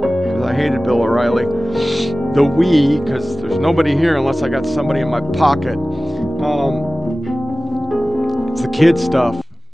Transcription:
0.03 F#2 C#5
0.24 A#3
0.46 C4
0.67 A#3
0.89 G#3
1.10 A#3
1.31 G#3 A#4
1.54 A#3
1.75 C#3 A#4
1.97 A#3
2.19 C4
2.40 A#3
2.61 G#3 G#4
2.84 A#3
3.06 G#3
3.29 A#3
3.50 F#2 A#4
3.74 D#4
3.95 F4
4.18 D#4
4.39 A#3
4.61 D#4
4.83 D#3
5.07 D#4
5.29 F#2
5.51 C#4
5.73 D#4
5.95 D#4
6.18 A#3
6.39 D#4
6.62 D#3
6.84 D#4
7.05 A#2
7.26 C4
7.49 C#4
7.71 C4
7.91 A#3 G#4
8.14 C4
8.36 A#3
8.58 C4
8.78 F3 A#4
9.01 C4
9.23 C#4

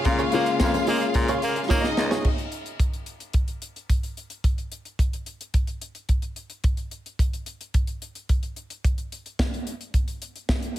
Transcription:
Already playing: C#3 G#3 A#3 F4 G#4 F5
0.05 A#2 C#3 G#3 A#3 C#4, muted clean electric guitar stroke, kick, closed hi-hat, tambourine
0.19 F4 G#4 C#5, closed hi-hat
0.32 C#3 G#3 A#3 F4 G#4 C#5, closed hi-hat, tambourine
0.46 muted clean electric guitar stroke, closed hi-hat, tambourine
0.60 F2, kick, snare, tambourine
0.74 muted clean electric guitar stroke, closed hi-hat, tambourine
0.87 A#3 F4 G#4 D#5, open hi-hat, tambourine
1.01 muted clean electric guitar stroke, closed hi-hat, tambourine
1.14 A#2, muted clean electric guitar stroke, kick, closed hi-hat, tambourine
1.28 F4 G#4 C#5, closed hi-hat
1.42 A#3, muted clean electric guitar stroke, closed hi-hat, tambourine
1.56 muted clean electric guitar stroke, closed hi-hat
1.69 A#3 D#4 F4 G#4 C#5 D#5, kick, snare, tambourine
1.84 muted clean electric guitar stroke, snare
1.97 C#2, muted clean electric guitar stroke, snare
2.11 F4 G#4 C#5, snare
2.24 kick, crash
2.38 closed hi-hat
2.52 closed hi-hat
2.66 closed hi-hat
2.79 kick, closed hi-hat
2.93 closed hi-hat
3.06 closed hi-hat
3.20 closed hi-hat
3.33 kick, closed hi-hat
3.48 closed hi-hat
3.62 closed hi-hat
3.76 closed hi-hat
3.90 kick, closed hi-hat
4.03 closed hi-hat
4.17 closed hi-hat
4.30 closed hi-hat
4.44 kick, closed hi-hat
4.58 closed hi-hat
4.72 closed hi-hat
4.85 closed hi-hat
4.99 kick, closed hi-hat
5.13 closed hi-hat
5.26 closed hi-hat
5.41 closed hi-hat
5.54 kick, closed hi-hat
5.67 closed hi-hat
5.81 closed hi-hat
5.95 closed hi-hat
6.09 kick, closed hi-hat
6.22 closed hi-hat
6.36 closed hi-hat
6.50 closed hi-hat
6.64 kick, closed hi-hat
6.77 closed hi-hat
6.91 closed hi-hat
7.06 closed hi-hat
7.19 kick, closed hi-hat
7.33 closed hi-hat
7.46 closed hi-hat
7.61 closed hi-hat
7.74 kick, closed hi-hat
7.87 closed hi-hat
8.02 closed hi-hat
8.15 closed hi-hat
8.29 kick, closed hi-hat
8.43 closed hi-hat
8.56 closed hi-hat
8.70 closed hi-hat
8.85 kick, closed hi-hat
8.98 closed hi-hat
9.12 closed hi-hat
9.26 closed hi-hat
9.39 kick, snare
9.54 closed hi-hat
9.67 closed hi-hat
9.81 closed hi-hat
9.94 kick, closed hi-hat
10.08 closed hi-hat
10.22 closed hi-hat
10.36 closed hi-hat
10.49 kick, snare
10.62 closed hi-hat

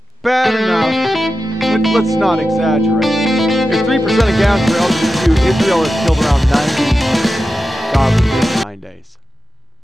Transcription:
0.45 A3 E4 B4 C5 G5
0.81 C4
0.92 C4
1.05 G4
1.15 E4
1.62 C4
1.85 E4
3.03 D4
3.27 C4
3.39 E4
3.50 C4
3.73 A3
4.09 A3
4.20 A3, kick, ride
4.44 kick, ride
4.56 C4
4.67 C4, snare, ride
4.79 G4, snare
4.90 E4, snare, ride
5.03 snare
5.14 snare, ride
5.26 kick
5.37 C4, kick, ride
5.50 ride
5.60 E4, snare, ride
5.85 ride
6.08 kick, ride
6.21 snare
6.31 kick, ride
6.43 kick
6.54 snare, ride
6.67 snare
6.77 D4, ride
6.91 kick
7.01 C4, ride
7.13 E4, snare
7.24 A3, snare, ride
7.95 A1 A3 E4, kick, ride
8.18 kick, ride
8.31 C4 E4 G4 B4
8.42 C4, snare, ride
8.54 G4, snare

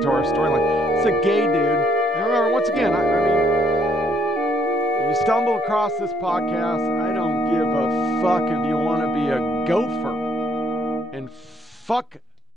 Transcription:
Already playing: A#4
0.06 D#2 D4 D5 G#5
0.26 F4
0.45 G#4
0.68 A#4
0.88 G#4 F#5
1.11 F4
1.34 D4 F5
1.55 F4
1.79 G#4
2.02 A#4
2.26 G#4 D#5
2.48 F4
2.73 D#2 D4 G#4 F5
2.99 F4
3.25 G#4
3.54 A#4
3.80 G#4 G#5
4.08 F4
4.36 D4 A#4 F#5
4.66 F4
4.97 G#4
5.29 A#4
5.63 G#4 F5
5.99 F4
6.26 D#3 A#3 D#5 F#5
6.31 D#4

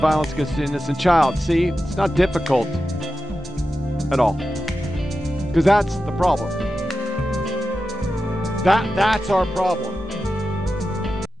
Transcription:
Already playing: C2 C3 G3 C4 D4 B4 E5
0.09 low conga, shaker
0.23 finger snap, kick, shaker
0.38 low conga, shaker
0.49 C3 C4 D4, kick, mid tom
0.53 B4 A5
0.67 shaker
0.80 shaker
0.94 shaker
1.07 kick
1.20 C3 C4 D4 B4 E5, mid tom, shaker
1.35 D2 D3 C4 F4, kick, shaker
1.50 shaker
1.77 kick, high conga, shaker
1.91 mid tom, shaker
2.06 shaker
2.16 D3 D4 F4, kick
2.20 C5 E5
2.33 shaker
2.46 finger snap, shaker
2.60 mid tom, shaker
2.74 F2, low conga
2.89 shaker
3.00 D3 D4 F4 C5 E5, shaker
3.17 shaker
3.29 kick, mid tom
3.45 shaker
3.57 D2, kick, shaker
3.73 shaker
3.99 mid tom, high conga, shaker
4.13 shaker
4.28 shaker
4.39 D3 D4 F4 C5 E5
4.55 low conga, shaker
4.68 F2, finger snap, kick, mid tom, shaker
4.83 low conga, shaker
4.93 D3 D4 F4 C5, kick
4.99 D5
5.11 shaker
5.23 D2, shaker
5.38 mid tom, shaker
5.52 kick
5.66 high conga, shaker
5.79 A1 G3 A3 G4 D5 D6, kick, shaker
5.94 mid tom, shaker
6.21 kick, high conga, shaker
6.36 D5, shaker
6.51 shaker
6.60 A3 E4 G4, kick, mid tom
6.64 A4 C5
6.78 shaker
6.90 C5, finger snap, shaker
7.06 shaker
7.18 C2, low conga
7.32 mid tom, shaker
7.45 A3 E4 G4 B4 C5, shaker
7.61 shaker
7.74 B4, kick
7.89 shaker
8.02 A1 A4, kick, mid tom, shaker
8.17 shaker
8.44 high conga, shaker
8.58 shaker
8.72 mid tom, shaker
8.84 A3 E4 G4 B4 C5
8.99 low conga, shaker
9.13 finger snap, kick, shaker
9.28 low conga, shaker
9.38 A3 E4 G4 B4, kick, mid tom
9.44 C5
9.56 shaker
9.70 shaker
9.84 shaker
9.96 kick
10.09 A3 E4 G4 B4 C5, mid tom, shaker
10.24 G1 F3 B3 A4, kick, shaker
10.39 shaker
10.66 B4, kick, high conga, shaker
10.80 A4, mid tom, shaker
10.95 shaker
11.04 G3 D4 E4 F4, kick
11.09 A4 B4

